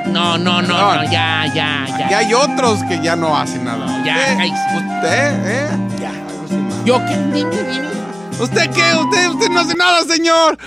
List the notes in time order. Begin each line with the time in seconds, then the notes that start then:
Already playing: D#3
0.04 G3 D4 F4, shaker
0.24 A#2, shaker
0.44 G3 D4 F4, shaker
0.65 F5, shaker
0.85 shaker
1.04 G#2 F3 C4 D#4 G5, shaker
1.26 G#5, shaker
1.45 F3 C4 D#4, shaker
1.66 shaker
1.84 D#3 G5, shaker
2.04 F3 C4 D#4, shaker
2.26 G#5, shaker
2.45 F3 C4 D#4 G5, shaker
2.65 G#2 F3 C4 D#4, shaker
2.86 F5, shaker
3.06 shaker
3.26 F3 C4 D#4, shaker
3.46 D#3, shaker
3.66 shaker
3.86 F3 C4 D#4 G#5, shaker
4.08 shaker
4.26 D#3 G3 D4 F4 A#5, shaker
4.48 G5, shaker
4.68 G3 D4 F4, shaker
4.88 F5, shaker
5.08 A#2, shaker
5.29 G3 D4 F4, shaker
5.48 shaker
5.69 G3 D4 F4, shaker
5.89 D#3 G3 D4 F4, shaker
6.09 shaker
6.29 shaker
6.49 G3 D4 F4, shaker
6.70 A#2, shaker
6.91 F5, shaker
7.11 G3 D4 F4 D5, shaker
7.31 B4, shaker
7.52 F3 G#3 D#4 G4 C5, shaker
7.72 shaker
7.92 G#3 D#4 G4, shaker
8.12 shaker
8.31 C3, shaker
8.51 G#3 D#4 G4, shaker
8.72 D6, shaker
8.92 G#3 C4 F4 B5, shaker
9.12 D3, shaker
9.16 C6
9.33 A#5, shaker
9.52 shaker
9.57 G#5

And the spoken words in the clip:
No, no, no, Perdón. no, ya, ya, ya. Aquí hay otros que ya no hacen nada. No, ya, usted, cállese. Usted, ¿eh? Ya. No decir nada. ¿Yo qué? Dime, dime. ¿Usted qué? Usted, usted no hace nada, señor.